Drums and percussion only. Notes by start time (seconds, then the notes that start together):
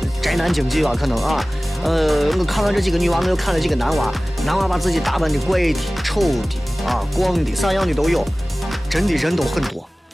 0.02 kick, closed hi-hat, ride
0.15 closed hi-hat, ride
0.25 open hi-hat, ride
0.37 closed hi-hat, ride
0.48 kick, clap, closed hi-hat, ride
0.60 closed hi-hat, ride
0.71 open hi-hat, ride
0.83 closed hi-hat, ride
0.94 kick, closed hi-hat, ride
1.06 closed hi-hat, ride
1.17 open hi-hat, ride
1.29 closed hi-hat, ride
1.40 kick, clap, closed hi-hat, ride
1.52 closed hi-hat, ride
1.63 open hi-hat, ride
1.75 closed hi-hat, ride
1.86 kick, closed hi-hat, ride
1.98 closed hi-hat, ride
2.09 open hi-hat, ride
2.21 closed hi-hat, ride
2.31 kick, clap, closed hi-hat, ride
2.44 closed hi-hat, ride
2.54 open hi-hat, ride
2.66 closed hi-hat, ride
2.77 kick, closed hi-hat, ride
2.89 closed hi-hat, ride
3.00 open hi-hat, ride
3.12 closed hi-hat, ride
3.23 kick, clap, closed hi-hat, ride
3.35 closed hi-hat, ride
3.46 open hi-hat, ride
3.58 closed hi-hat, ride
3.69 kick, closed hi-hat, ride
3.81 closed hi-hat, ride
3.92 open hi-hat, ride
4.04 closed hi-hat, ride
4.15 kick, clap, closed hi-hat, ride
4.27 closed hi-hat, ride
4.38 open hi-hat, ride
4.50 closed hi-hat, ride
4.60 kick, closed hi-hat, ride
4.73 closed hi-hat, ride
4.83 open hi-hat, ride
4.96 closed hi-hat, ride
5.06 kick, clap, closed hi-hat, ride
5.18 closed hi-hat, ride
5.29 open hi-hat, ride
5.41 closed hi-hat, ride
5.52 kick, closed hi-hat, ride
5.64 closed hi-hat, ride
5.75 open hi-hat, ride
5.87 closed hi-hat, ride
5.98 kick, clap, closed hi-hat, ride
6.10 closed hi-hat, ride
6.21 open hi-hat, ride
6.33 closed hi-hat, ride
6.44 kick, closed hi-hat, ride
6.56 closed hi-hat, ride
6.67 open hi-hat, ride
6.79 closed hi-hat, ride
6.89 kick, clap, closed hi-hat, ride
7.02 closed hi-hat, ride
7.12 open hi-hat, ride
7.24 closed hi-hat, ride
7.35 kick, closed hi-hat, ride
7.47 closed hi-hat, ride
7.58 open hi-hat, ride
7.70 closed hi-hat, ride
7.81 kick, clap, closed hi-hat, ride
7.93 closed hi-hat, ride
8.04 open hi-hat, ride
8.16 closed hi-hat, ride
8.27 kick, closed hi-hat, ride
8.39 closed hi-hat, ride
8.50 open hi-hat, ride
8.62 closed hi-hat, ride
8.73 kick, clap, closed hi-hat, ride
8.85 closed hi-hat, ride
8.96 open hi-hat, ride
9.08 closed hi-hat, ride
9.18 closed hi-hat, ride
9.31 closed hi-hat, ride
9.41 open hi-hat, ride
9.53 closed hi-hat, ride
9.64 clap, closed hi-hat, ride